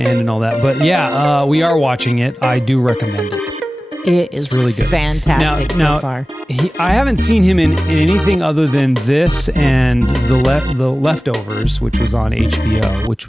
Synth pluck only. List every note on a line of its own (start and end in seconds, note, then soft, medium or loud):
0.05 0.27 C5 loud
0.51 0.61 D5 medium
0.81 0.91 D#5 medium
0.95 1.06 D5 medium
1.24 1.36 C5 medium
1.70 1.80 A#4 medium
2.43 2.65 C5 loud
2.88 2.99 A#4 medium
3.18 3.28 G#4 medium
3.32 3.43 G4 medium
3.62 3.73 A#4 medium
4.07 4.17 C5 medium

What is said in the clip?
end and all that, but yeah, uh, we are watching it. I do recommend it. It is It's really good. fantastic Now- now, so far. He, I haven't seen him in, in anything other than this and the le- the leftovers, which was on HBO, which